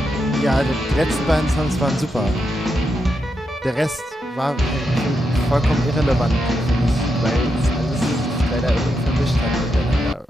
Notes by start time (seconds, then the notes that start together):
Already playing: C#3 G#3 C#4
0.06 B4
0.14 D3 A3, open hi-hat, tambourine
0.19 A4
0.33 D3 A3 D5, snare, open hi-hat, tambourine
0.47 B4
0.52 E3 B3, kick, open hi-hat, tambourine
0.60 B2 F#3 A4
0.72 A3 E4 A4 D5, open hi-hat, tambourine
0.84 B4
0.91 C#3 G#3, kick, open hi-hat
0.96 G#3 A4
1.01 D#4
1.10 C#3 G#3 C#4 D4, snare, open hi-hat, tambourine
1.29 B2 F#3 B3, kick, open hi-hat, tambourine
1.48 B2 F#3 B3, kick, open hi-hat
1.69 B2 F#3, open hi-hat, tambourine
1.78 B2 F#3
1.88 muted distorted electric guitar stroke, snare, open hi-hat, tambourine
2.08 open hi-hat, tambourine
2.16 B2 F#3
2.26 B2 F#3, kick, open hi-hat, tambourine
2.35 A2 E3 A3
2.48 open hi-hat
2.65 muted distorted electric guitar stroke, snare, open hi-hat, tambourine
2.76 E3 B3, kick
2.85 B2 F#3, open hi-hat, tambourine
2.95 B2 F#3
3.05 D5, kick, crash
3.23 B4
3.37 A4
3.48 D5
3.62 B4
3.75 A4
3.85 D5
3.98 B4
4.11 A4
4.22 B3
4.58 E2 B2, kick, crash
4.68 muted distorted electric guitar stroke
4.79 crash
4.87 E2 B2
4.95 G2 D3, snare, crash
5.06 E2 B2
5.16 E2 B2, crash
5.26 E2 B2
5.34 E2 B2, kick, crash
5.45 E2 B2
5.54 muted distorted electric guitar stroke, crash
5.63 A#2 F3, kick
5.73 E2 B2, snare, crash
5.82 muted distorted electric guitar stroke
5.92 E2 B2, crash
6.01 E2 B2, kick
6.10 E2 B2, kick, crash
6.20 E2 B2
6.30 A#2 F3 A#3, kick, crash
6.49 E2 B2, snare, crash
6.67 E2 B2, kick, crash
6.78 E2 B2
6.87 E2 B2, kick, crash
6.96 G2 D3
7.06 E2 B2, crash
7.16 E2 B2
7.25 E2 B2, snare, crash
7.35 D3 A3, kick
7.44 E2 B2, crash
7.53 E2 B2
7.63 E2 B2, kick, crash
7.74 muted distorted electric guitar stroke
7.83 crash
7.93 E2 B2
8.02 G2 D3, snare, tambourine, crash
8.12 E2 B2
8.22 E2 B2, crash
8.31 E2 B2
8.40 E2 B2, kick, crash
8.49 E2 B2
8.57 muted distorted electric guitar stroke, crash
8.67 A#2 F3, kick
8.77 E2 B2, snare, tambourine, crash
8.87 muted distorted electric guitar stroke
8.96 E2 B2, crash
9.06 E2 B2, kick
9.16 E2 B2, kick, crash
9.26 E2 B2
9.35 A#2 F3 A#3, kick, crash
9.54 E2 B2, snare, tambourine, crash
9.73 E2 B2, kick, crash
9.84 E2 B2
9.92 D3 A3 D4, kick, crash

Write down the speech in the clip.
ja, die, die letzten beiden Songs waren super. der Rest war halt für, vollkommen irrelevant für mich, weil es alles sich leider irgendwie vermischt hat miteinander.